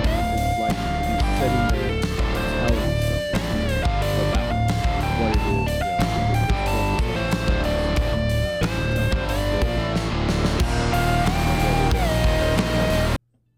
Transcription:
<<
  \new Staff \with { instrumentName = "Lead electric guitar" } { \time 4/4 \key d \phrygian \tempo 4 = 91 f''4 f''8. g''16 f''8 g'16 a'8. c''8 | d''4 d''8. f''16 d''8 d''16 f''8. g''8 | a''8 d''16 f''8. g''8 a''8 a'16 c''8. d''8 | d''4 c''4 d''4 r4 |
r8 f''8 g''4 ees''4 ees''8. r16 | }
  \new Staff \with { instrumentName = "Distorted electric guitar" } { \clef bass \time 4/4 \key d \phrygian r1 | r1 | r1 | r1 |
<ees, bes, ees g g'>2~ <ees, bes, ees g g'>8 <ees, bes, ees g g'>8 <ees, bes, ees g g'>4 | }
  \new Staff \with { instrumentName = "Distorted electric guitar" } { \clef bass \time 4/4 \key d \phrygian <d, a,>16 <d, a,>8 r16 <a, e>16 <d, a,>8 <g, d g>8. <bes, f>16 <d, a,>8 <d, a, d>8. | <d, a,>16 <d, a,>8 r16 <a, e>16 <d, a,>8 <g, d g>8. <bes, f>16 <d, a,>8 <d, a, d>8. | <d, a,>16 <d, a,>8 r16 <a, e>16 <d, a,>8 <g, d g>8. <bes, f>16 <a, e a>8 <d, a, d>8. | <d, a,>16 <d, a,>8 r16 <a, e>16 <d, a,>8 <g, d g>8. <bes, f>16 <a, e a>8 <d, a, d>8. |
<ees, bes, ees>8 <ees, bes, ees>8 <ees, bes, ees>8 <ees, bes, ees>8 <ees, bes, ees>8 <ees, bes, ees>8 <ees, bes, ees>8 <ees, bes, ees>8 | }
  \new Staff \with { instrumentName = "Overdriven electric guitar" } { \clef bass \time 4/4 \key d \phrygian <d, a,>16 <d, a,>8 r16 <a, e>16 <d, a,>8 <g, d g>8. <bes, f>16 <d, a,>8 <d, a, d>8. | <d, a,>16 <d, a,>8 r16 <a, e>16 <d, a,>8 <g, d g>8. <bes, f>16 <d, a,>8 <d, a, d>8. | <d, a,>16 <d, a,>8 r16 <a, e>16 <d, a,>8 <g, d g>8. <bes, f>16 <a, e a>8 <d, a, d>8. | <d, a,>16 <d, a,>8 r16 <a, e>16 <d, a,>8 <g, d g>8. <bes, f>16 <a, e a>8 <d, a, d>8. |
<ees, bes, ees>8 <ees, bes, ees>8 <ees, bes, ees>8 <ees, bes, ees>8 <ees, bes, ees>8 <ees, bes, ees>8 <ees, bes, ees>8 <ees, bes, ees>8 | }
  \new Staff \with { instrumentName = "Fingered electric bass" } { \clef bass \time 4/4 \key d \phrygian d,,16 d,,8 r16 a,,16 d,,8 g,,8. bes,,16 d,,8 d,,8. | d,,16 d,,8 r16 a,,16 d,,8 g,,8. bes,,16 d,,8 d,,8. | d,,16 d,,8 r16 a,,16 d,,8 g,,8. bes,,16 a,,8 d,,8. | d,,16 d,,8 r16 a,,16 d,,8 g,,8. bes,,16 a,,8 d,,8. |
ees,,8 ees,,8 ees,,8 ees,,8 bes,,8 ees,,8 bes,,8 ees,,8 | }
  \new DrumStaff \with { instrumentName = "Drums" } \drummode { \time 4/4 <hho bd>8 hho8 <hho sn>8 hho16 bd16 hho8 <hho bd>8 <hho sn>16 bd16 hho8 | <hho bd>8 hho8 <hho sn>8 hho16 bd16 hho8 <hho bd>8 <hho sn>16 bd16 hho8 | <hho bd>8 hho8 <hho sn>8 hho16 bd16 hho8 <hho bd>8 <hho sn>16 bd16 hho8 | <hho bd>8 hho8 <hho sn>8 hho16 bd16 hho8 <hho bd>8 sn8 sn16 sn16 |
<cymc bd>8 hho8 <hho sn>8 hho8 <hho bd>8 <hho bd>8 <hho sn>8 <hho sn>8 | }
>>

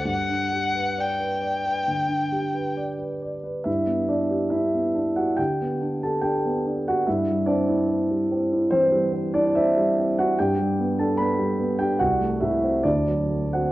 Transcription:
<<
  \new Staff \with { instrumentName = "Violin" } { \time 4/4 \key g \major \tempo 4 = 71 fis''4 g''2 r4 | r1 | r1 | r1 | }
  \new Staff \with { instrumentName = "Grand piano" } { \time 4/4 \key g \major << { r1 | <e' e''>8 <d' d''>8 <e' e''>8. <fis' fis''>16 <g' g''>8. <a' a''>16 <g' g''>8. <fis' fis''>16 | <e' e''>8 <d' d''>4. <c' c''>8. <d' d''>16 <e' e''>8. <fis' fis''>16 | <g' g''>8. <a' a''>16 <b' b''>8. <g' g''>16 <fis' fis''>8 <e' e''>8 <d' d''>8. <fis' fis''>16 | } \\ { g,16 d'16 g'16 b'16 d''16 b'16 d''16 b'16 d16 d'16 g'16 b'16 d''16 b'16 d''16 b'16 | g,16 b8 g'16 d'16 b16 d'16 g'16 d16 b16 d'16 g'16 d'16 b16 d'16 g'16 | g,16 g16 c'16 e'16 c'16 g16 c'16 e'16 e16 g16 c'16 e'16 c'16 g16 c'16 e'16 | g,16 g16 b16 d'16 b16 g16 b16 d'16 c,16 a16 c16 c'16 d,16 fis16 a16 c'16 | } >> }
>>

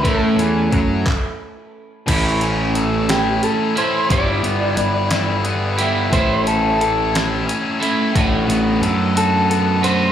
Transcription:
<<
  \new Staff \with { instrumentName = "Clean electric guitar" } { \time 6/8 \key a \mixolydian \tempo 4. = 59 a'2 r4 | r4. g'8 a'8 c''8 | d''2. | c''8 a'8 a'8 r4. |
r4. a'8 a'8 c''8 | }
  \new Staff \with { instrumentName = "Clean electric guitar" } { \time 6/8 \key a \mixolydian <a, e a cis' e'>4. r4. | <a, e a cis' e'>2~ <a, e a cis' e'>8 <a, e a cis' e'>8 | <g b e' g'>2~ <g b e' g'>8 <g b e' g'>8 | <a cis' e' a'>2~ <a cis' e' a'>8 <a cis' e' a'>8 |
<a d' fis' b'>2~ <a d' fis' b'>8 <a d' fis' b'>8 | }
  \new Staff \with { instrumentName = "Overdriven electric guitar" } { \time 6/8 \key a \mixolydian a8 e8 fis8 r4. | a,8 cis'8 a'8 e'8 cis'8 e'8 | g8 b8 b'8 e'8 b8 e'8 | a,8 cis'8 a'8 e'8 cis'8 e'8 |
a,8 b8 a'8 fis'8 b8 fis'8 | }
  \new Staff \with { instrumentName = "Picked electric bass" } { \clef bass \time 6/8 \key a \mixolydian a,8 e,8 fis,8 r4. | a,,2 r4 | g,,8 g,,8 g,,2 | a,,2 r4 |
a,,8 a,,8 fis,2 | }
  \new DrumStaff \with { instrumentName = "Drums" } \drummode { \time 6/8 <hh bd>8 hh8 <hh bd>8 <hc bd>4. | <cymc hh bd>8 hh8 hh8 <hh sn>8 hh8 hh8 | <hh bd>8 hh8 hh8 <hh sn>8 hh8 hh8 | <hh bd>8 hh8 hh8 <hh sn>8 hh8 hh8 |
<hh bd>8 hh8 hh8 hh8 hh8 hh8 | }
>>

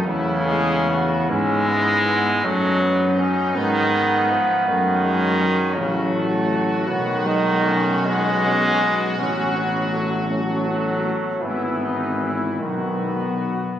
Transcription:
<<
  \new Staff \with { instrumentName = "Trumpet section" } { \time 6/8 \key e \major \tempo 4. = 53 e'8 gis'8 fis'8 e'4. | dis'2. | cis'4. fis'4.~ | fis'2.~ |
fis'2. | e'8 dis'8 e'8 fis'4. | }
  \new Staff \with { instrumentName = "Euphonium" } { \time 6/8 \key e \major a4. b4. | cis'4. b4 r8 | a8 gis8 fis2 | fis8 gis8 a8 b4. |
cis'8 b8 a8 cis'8 b8 a8 | b4 r8 b4. | }
  \new Staff \with { instrumentName = "Flugelhorn" } { \time 6/8 \key e \major b8 gis8 b8 cis'8 b8 b8 | a8 b8 cis'8 b4.~ | b4 r8 a4. | b8 dis'8 cis'8 b8 cis'8 b8 |
cis'8 b8 a8 a4. | b4 r8 b4. | }
  \new Staff \with { instrumentName = "Trombone" } { \clef bass \time 6/8 \key e \major cis4. gis4. | fis4 r8 dis4 eis8 | dis4. cis8 r4 | dis4. gis4. |
fis4. fis4. | e4. dis4 r8 | }
  \new Staff \with { instrumentName = "Tuba" } { \clef bass \time 6/8 \key e \major e,4. gis,4. | fis,4. gis,4 r8 | fis,4. a,,4. | b,,2. |
a,,2~ a,,8 r8 | gis,,4. b,,4. | }
>>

